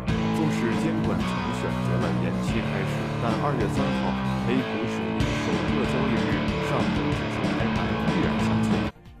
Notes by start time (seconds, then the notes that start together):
0.07 A1 A2 E3 A3, kick, crash
0.24 A1
0.40 A1, open hi-hat
0.56 A1
0.72 A1, snare, open hi-hat
0.88 A1
1.04 G1, kick, open hi-hat
1.19 B1 B2 F#3 B3, kick, crash
1.36 B1
1.51 B1
1.68 B1, open hi-hat
1.84 B1
2.00 B1, snare, open hi-hat
2.15 B1
2.32 B1, open hi-hat
2.47 D1 D2 A2 D3, kick
2.63 D1, open hi-hat
2.79 D1
2.95 D1, open hi-hat
3.11 D1
3.28 D1, snare, open hi-hat
3.44 D1
3.60 D1, kick, open hi-hat
3.75 C2 C3 G3 C4, kick, crash
3.93 C2
4.09 C2
4.25 C2, open hi-hat
4.40 B1
4.56 A2 E3 A3
5.20 D1 D2 A2 D3, kick, crash
5.36 D1
5.52 D1 D2 A2 D3, snare, crash
5.68 D1 D2 A2 D3, kick
5.84 D1 D2 A2 D3, kick, crash
5.99 B1
6.16 D2 A2 D3, snare, crash
6.31 D2 A2 D3, kick
6.48 D1 D2 A2 D3, kick, crash
6.64 D1
6.80 A1 D2 A2 D3, snare, crash
6.95 D2 A2 D3, kick
7.12 D1 D2 A2 D3, kick, crash
7.28 D1
7.43 D2 A2 D3, snare, crash
7.60 D1 D2 A2 D3, kick
7.75 C#2 A2 E3 A3, kick, crash
7.92 C#2
8.07 C#2 A2 E3 A3, snare, crash
8.23 C#2 A2 E3 A3, kick
8.39 C#2 A2 E3 A3, kick, crash
8.55 B1
8.70 C#2 A2 E3 A3, snare, crash
8.87 E3 A3, kick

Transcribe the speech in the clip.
纵使监管层选择了延期开市，但二月三号。A 股鼠年首个交易日，上证指数开盘依然下挫。